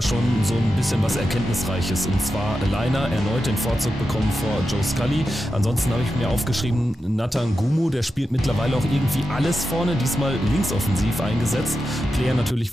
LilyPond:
<<
  \new Staff \with { instrumentName = "Distorted electric guitar" } { \clef bass \time 4/4 \key fis \mixolydian \tempo 4 = 58 <g, d g>4 <fis, cis fis>4 <cis, gis, cis>8 <e, b, e>8 <d, a, d>8 <cis, gis, cis>8 | <cis, gis, cis>4 <cis, gis,>8 <e, b, e>8 <cis, gis,>8 r4. | <g, d g>4 <fis, cis fis>4 <cis, gis, cis>8 <e, b, e>8 <d, a, d>8 <cis, gis, cis>8 | }
  \new Staff \with { instrumentName = "Distorted electric guitar" } { \clef bass \time 4/4 \key fis \mixolydian <g, d g>4 <fis, cis fis>4 <cis, gis, cis>8 <e, b, e>8 <d, a, d>8 <cis, gis, cis>8 | <cis, gis, cis>4 <cis, gis,>8 <e, b, e>8 <cis, gis,>8 r4. | <g, d g>4 <fis, cis fis>4 <cis, gis, cis>8 <e, b, e>8 <d, a, d>8 <cis, gis, cis>8 | }
  \new Staff \with { instrumentName = "Distorted electric guitar" } { \clef bass \time 4/4 \key fis \mixolydian <g, d g>4 <fis, cis fis>4 <cis, gis, cis>8 <e, b, e>8 <d, a, d>8 <cis, gis, cis>8 | <cis, gis, cis>4 <cis, gis,>8 <e, b, e>8 <cis, gis,>8 r4. | <g, d g>4 <fis, cis fis>4 <cis, gis, cis>8 <e, b, e>8 <d, a, d>8 <cis, gis, cis>8 | }
  \new Staff \with { instrumentName = "Picked electric bass" } { \clef bass \time 4/4 \key fis \mixolydian g,,4 fis,,4 cis,,8 e,,8 d,,8 cis,,8 | cis,,4 cis,,8 e,,8 cis,,8 r4. | g,,4 fis,,4 cis,,8 e,,8 d,,8 cis,,8 | }
  \new DrumStaff \with { instrumentName = "Drums" } \drummode { \time 4/4 <hho bd>4 <hho sn>16 sn8. <hho bd>8 bd8 <hho sn>8 bd8 | <cymc bd>4 <hho sn>8 bd8 <hho bd>4 <hho sn>4 | <hho bd>4 <hho sn>16 sn8. <hho bd>8 bd8 <hho sn>8 bd8 | }
>>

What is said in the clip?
schon so ein bisschen was Erkenntnisreiches. Und zwar Leiner erneut den Vorzug bekommen vor Joe Scully. Ansonsten habe ich mir aufgeschrieben, Nathan Gumu, der spielt mittlerweile auch irgendwie alles vorne, diesmal linksoffensiv eingesetzt. Player natürlich